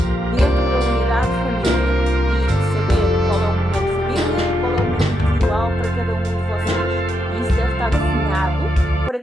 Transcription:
Already playing: fingered electric bass A#1, tonewheel organ G3 A#3 F4 A#4, upright piano A#3 F4 G4 C5, horn section F4 G4
0.37 fingered electric bass C2, upright piano C3 A#3 F4 G4, tonewheel organ F3 A#3 C4 G4, horn section F4 A#4 D5, kick, closed hi-hat, tambourine
0.41 upright piano C5
0.81 closed hi-hat, tambourine
1.21 fingered electric bass A#1, horn section C5, closed hi-hat
1.63 fingered electric bass C2, upright piano C3 A#3 D4 F4, tonewheel organ D3 A#3 C4 E4, horn section D4 F4 A#4, snare, closed hi-hat, tambourine
1.67 tonewheel organ F4, upright piano B4
1.74 upright piano C5
2.06 closed hi-hat
2.48 fingered electric bass G1, horn section C4 D4 A4, closed hi-hat, tambourine
2.88 fingered electric bass F1, tonewheel organ D3 G3 A3 F4, upright piano G3 D4 F4, kick, closed hi-hat, tambourine
2.92 upright piano G4
2.98 upright piano A4
3.32 closed hi-hat, tambourine
3.73 fingered electric bass E1, horn section G4, closed hi-hat
4.14 upright piano G3 D4 F4 G#4, horn section A3 F4, snare, tambourine
4.18 horn section D4
4.24 upright piano A4
4.37 snare
4.78 mid tom
4.99 fingered electric bass G1, snare, tambourine
5.20 floor tom
5.39 fingered electric bass F1, tonewheel organ F3 A3, upright piano A3 C4 F4 C5, string section F4 A4 C5 F5, kick, closed hi-hat
5.44 tonewheel organ C4
5.84 closed hi-hat
6.25 closed hi-hat
6.61 upright piano A3, tonewheel organ E4
6.66 upright piano C4 F4 A#4, tonewheel organ F4, snare, closed hi-hat
6.75 upright piano C5
7.01 tonewheel organ A4
7.08 tonewheel organ G4, closed hi-hat
7.49 fingered electric bass C2, tonewheel organ F3 A3 C4 A4, kick, closed hi-hat
7.90 fingered electric bass D2, upright piano D3 A3 D4 E4 D5, tonewheel organ F3 A3 D4 A4, string section D5, kick, closed hi-hat
8.00 upright piano F4
8.33 tonewheel organ F4, closed hi-hat
8.76 tonewheel organ D4, kick, closed hi-hat

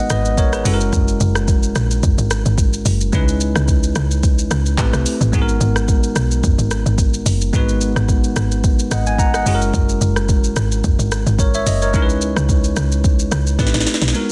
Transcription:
Already playing: tine electric piano G#3 B3 D#4 F#4 B4
0.00 tine electric piano D#5 F#5
0.10 log drum bass G#1, tine electric piano B4 D#5, cross-stick, shaker
0.25 shaker
0.37 tine electric piano A#4 C#5, kick, shaker
0.53 tine electric piano G#4 B4, cross-stick, shaker
0.64 log drum bass F#1, tine electric piano G#3 C#4 E4 F#4 A4, open hi-hat, shaker
0.74 tine electric piano A#4
0.81 shaker
0.93 log drum bass F#1, kick, shaker
1.08 shaker
1.20 log drum bass F#1, shaker
1.35 cross-stick, shaker
1.48 kick, shaker
1.63 shaker
1.75 log drum bass A#1, cross-stick, shaker
1.91 shaker
2.03 log drum bass F#1, kick, shaker
2.18 log drum bass G#1, shaker
2.31 cross-stick, shaker
2.46 log drum bass G#1, shaker
2.58 kick, shaker
2.73 shaker
2.85 log drum bass F#1, open hi-hat, shaker
3.01 shaker
3.12 log drum bass C#2, tine electric piano G#3 C#4 D#4 E4 B4, kick, shaker
3.28 shaker
3.40 shaker
3.56 log drum bass C#2, cross-stick, shaker
3.68 kick, shaker
3.83 shaker
3.96 log drum bass C#2, cross-stick, shaker
4.11 shaker
4.23 kick, shaker
4.39 shaker
4.51 log drum bass C#2, cross-stick, shaker
4.66 shaker
4.78 log drum bass A1, tine electric piano A3 C4 E4 G4 B4, kick, clap, shaker
4.93 log drum bass C2, cross-stick, shaker
5.06 open hi-hat, shaker
5.21 log drum bass A1, shaker
5.32 log drum bass G#1, tine electric piano G#3 B3 D#4 F#4 G#4, kick, shaker
5.42 tine electric piano A#4
5.49 shaker
5.61 log drum bass G#1, shaker
5.76 cross-stick, shaker
5.88 kick, shaker
6.03 shaker
6.16 log drum bass B1, cross-stick, shaker
6.31 shaker
6.44 log drum bass F#1, kick, shaker
6.58 log drum bass G#1, shaker
6.71 cross-stick, shaker
6.86 log drum bass G#1, shaker
6.98 kick, shaker
7.14 shaker
7.26 log drum bass F#1, open hi-hat, shaker
7.41 shaker
7.53 log drum bass G#1, tine electric piano G#3 B3 D#4 F#4 B4, kick, shaker
7.69 shaker
7.81 shaker
7.96 log drum bass G#1, cross-stick, shaker
8.09 kick, shaker
8.24 shaker
8.36 log drum bass G#1, cross-stick, shaker
8.52 shaker
8.64 kick, shaker
8.79 shaker
8.91 log drum bass G#1, tine electric piano D#5 F#5, cross-stick, shaker
9.06 tine electric piano G#5, shaker
9.18 tine electric piano F#5 A#5, kick, shaker
9.34 tine electric piano D#5 F#5, cross-stick, shaker
9.45 log drum bass F#1, tine electric piano G#3 C#4 E4 F#4 G#4, open hi-hat, shaker
9.55 tine electric piano A#4
9.61 shaker
9.74 log drum bass F#1, kick, shaker
9.89 shaker
10.01 log drum bass F#1, shaker
10.16 cross-stick, shaker
10.29 kick, shaker
10.44 shaker
10.56 log drum bass G#1, cross-stick, shaker
10.72 shaker
10.84 log drum bass F#1, kick, shaker
10.99 log drum bass G#1, shaker
11.12 cross-stick, shaker
11.26 log drum bass G#1, shaker
11.39 tine electric piano A#4 C#5, kick, shaker
11.54 tine electric piano C#5 E5, shaker
11.66 log drum bass F#1, tine electric piano D#5, open hi-hat, shaker
11.82 tine electric piano A#4 C#5, shaker
11.93 log drum bass C#2, tine electric piano G#3 C#4 D#4 E4 A#4, kick, shaker
12.02 tine electric piano B4
12.09 shaker
12.21 shaker
12.36 log drum bass C#2, cross-stick, shaker
12.49 kick, shaker
12.64 shaker
12.76 log drum bass C#2, cross-stick, shaker
12.92 shaker
13.04 kick, shaker
13.19 shaker
13.31 log drum bass C#2, cross-stick, shaker
13.47 shaker
13.59 log drum bass A1, tine electric piano A3 C4 E4 G4 B4, kick, snare, shaker
13.67 snare
13.74 log drum bass A1, snare, shaker
13.80 snare
13.87 snare, open hi-hat, shaker
13.94 snare
14.02 log drum bass B1, snare, shaker
14.08 snare
14.13 tine electric piano G#3 B3 D#4 F#4 A#4, shaker

